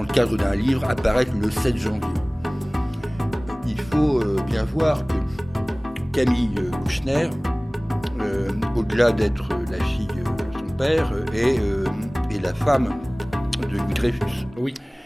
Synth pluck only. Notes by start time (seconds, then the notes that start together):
0.09 A#3 D4 E4 G4
0.39 A3 C4 E4 G4
0.84 A3 C4 E4 G4
1.14 A3 C4 E4 G4
1.56 B3 D4 E4 G4
2.02 B3 D4 E4 G4
2.45 B3 D4 E4 G4
2.74 B3 C4 E4 G4
3.19 B3 C4 E4 G4
3.49 B3 C4 E4 G4
3.92 A#3 D4 E4 G4
4.37 A#3 D4 E4 G4
4.80 A#3 D4 E4 G4
5.09 A3 C4 E4 G4
5.55 A3 C4 E4 G4
5.84 A3 C4 E4 G4
6.27 B3 D4 E4 G4
6.72 B3 D4 E4 G4
7.15 B3 D4 E4 G4
7.44 B3 C4 E4 G4
7.90 B3 C4 E4 G4
8.19 B3 C4 E4 G4
8.62 A#3 D4 E4 G4
9.08 A#3 D4 E4 G4
9.50 A#3 D4 E4 G4
9.80 A3 C4 E4 G4
10.25 A3 C4 E4 G4
10.55 A3 C4 E4 G4
10.97 B3 D4 E4 G4
11.43 B3 D4 E4 G4
11.86 B3 D4 E4 G4
12.15 B3 C4 E4 G4
12.61 B3 C4 E4 G4
12.90 B3 C4 E4 G4
13.33 A#3 D4 E4 G4
13.78 A#3 D4 E4 G4
14.21 A#3 D4 E4 G4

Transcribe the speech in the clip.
le cadre d'un livre, apparaît le 7 janvier. Il faut bien voir que Camille Kouchner, euh, au-delà d'être la fille de son père, est, euh, est la femme de Louis Dreyfus. Oui.